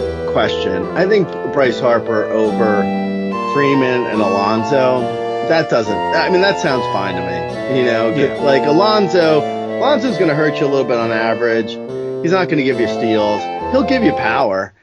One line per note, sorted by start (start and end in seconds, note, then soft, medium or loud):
0.00 0.78 E2 soft
0.00 0.80 E2 medium
0.00 0.77 B3 soft
0.00 2.43 E4 soft
0.00 2.44 G4 soft
0.00 0.41 G4 medium
0.00 0.44 B4 medium
0.42 0.83 F4 medium
0.42 0.84 A4 medium
0.81 1.60 F2 medium
0.81 1.65 F2 medium
0.81 1.21 E4 medium
0.81 0.91 G4 medium
0.89 0.98 F4 medium
0.97 1.25 G4 medium
1.22 1.62 F4 medium
1.22 1.62 A4 medium
1.62 2.45 A2 medium
1.62 2.48 A2 medium
1.62 2.04 G4 medium
1.62 2.05 B4 loud
2.04 2.47 B4 medium
2.04 2.47 D5 medium
2.44 4.10 A#3 medium
2.44 4.11 E4 medium
2.44 4.12 G4 soft
2.44 3.04 G5 loud
2.48 3.31 G2 medium
2.48 3.29 G2 medium
2.48 3.34 E5 medium
3.32 4.18 A#2 medium
3.32 4.13 A#2 medium
3.32 3.75 A5 medium
3.32 3.75 C6 loud
3.74 4.15 G5 medium
3.74 4.16 A#5 loud
4.12 4.97 A3 soft
4.12 4.97 E4 medium
4.12 4.98 G4 soft
4.12 4.58 A5 medium
4.12 4.59 C#6 loud
4.17 4.98 A2 medium
4.17 5.01 A2 medium
4.58 4.99 F5 medium
4.58 4.99 A5 loud
4.96 6.63 D4 medium
4.96 6.64 F4 medium
4.96 5.83 D5 medium
4.96 5.83 F5 loud
5.01 5.54 A#2 medium
5.01 5.57 A#2 medium
5.85 6.65 F2 medium
5.85 6.26 F5 medium
5.85 6.28 A#5 loud
6.26 6.70 F5 medium
6.26 6.69 A5 loud
6.64 7.49 D4 medium
6.64 7.49 E4 soft
6.64 7.50 G#4 medium
6.68 7.50 B2 medium
6.68 7.53 B2 medium
6.68 7.11 G#5 medium
6.68 7.11 B5 loud
7.10 7.52 E5 medium
7.10 7.54 G#5 loud
7.49 8.34 C#4 medium
7.49 8.34 E4 medium
7.49 8.35 A4 medium
7.49 8.36 C#5 medium
7.53 8.34 A2 medium
7.53 8.38 A2 medium
7.53 8.40 E5 loud
8.35 9.20 D4 medium
8.35 9.21 G4 medium
8.35 8.83 F5 medium
8.35 8.83 A5 loud
8.39 9.21 A#2 medium
8.39 9.23 A#2 medium
8.81 9.23 E5 medium
8.81 9.24 G5 loud
9.20 10.07 C#4 soft
9.20 10.08 E4 soft
9.20 10.08 A4 soft
9.20 9.67 D5 medium
9.25 10.08 A2 soft
9.25 10.14 A2 medium
9.25 9.67 F5 loud
9.68 10.11 C#5 medium
9.68 10.10 E5 loud
10.07 12.68 D4 soft
10.07 12.69 F4 soft
10.07 12.70 A4 medium
10.07 10.69 E5 loud
10.11 10.96 D3 medium
10.11 11.00 D3 medium
10.11 11.01 C5 medium
11.00 11.84 A#2 medium
11.00 11.86 A#2 medium
11.00 11.87 A4 medium
11.00 11.83 D5 medium
11.87 12.73 C3 medium
11.87 12.72 C3 soft
12.71 14.38 C4 medium
12.71 14.39 E4 medium
12.71 14.40 A4 medium
12.71 12.94 E5 loud
12.75 13.20 A2 medium
12.75 13.14 A2 medium
12.75 13.57 A4 medium
12.95 13.16 F5 loud
13.17 13.57 F2 medium
13.17 13.61 F2 medium
13.17 13.40 A5 loud
13.39 13.61 G5 loud
13.59 13.98 E2 medium
13.59 13.91 E2 medium
13.59 14.42 C5 medium
13.59 13.80 A5 loud
13.81 14.00 F5 medium
14.01 14.40 F2 medium
14.01 14.42 F2 medium
14.01 14.42 G5 loud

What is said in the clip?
question. I think Bryce Harper over Freeman and Alonso. That doesn't. I mean, that sounds fine to me. You know, Yeah. like Alonso. Alonso's going to hurt you a little bit on average. He's not going to give you steals. He'll give you power.